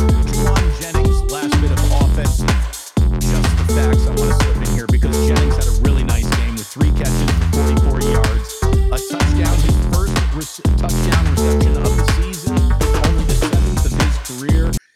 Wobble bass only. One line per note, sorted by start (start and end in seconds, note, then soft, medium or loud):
0.00 0.20 D2 medium
0.22 0.44 E1 loud
2.01 2.23 E1 loud
2.38 2.47 E1 loud
2.97 3.19 E1 loud
3.21 3.43 E1 loud
3.69 4.04 D2 medium
4.06 4.28 E1 loud
4.54 4.76 E1 loud
5.02 5.48 D2 loud
5.85 6.07 E1 medium
6.22 6.31 E1 loud
6.81 7.03 E1 medium
7.05 7.27 E1 loud
7.53 7.88 D2 medium
7.90 8.12 E1 loud
9.69 9.91 E1 loud
10.06 10.15 E1 loud
10.65 10.87 E1 medium
10.89 11.11 E1 loud
11.37 11.72 D2 loud
11.74 11.96 E1 loud
12.46 12.68 E2 medium
13.53 13.75 E1 loud
13.90 13.99 E1 loud
14.49 14.71 E1 medium
14.73 14.78 E1 loud